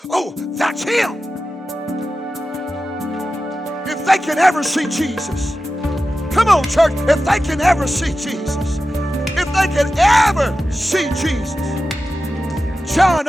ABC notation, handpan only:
X:1
M:4/4
L:1/16
Q:"Swing 16ths" 1/4=91
K:none
V:1 name="Handpan"
D2 D D3 A, z D2 d C D2 D D- | D2 A, z D2 d C D2 D D3 A, z | D2 D D3 A, z D2 d C D2 D D- | D2 A, z D2 d C D2 D D3 A, z |
_E2 d C D2 D D3 A, z E2 d C |]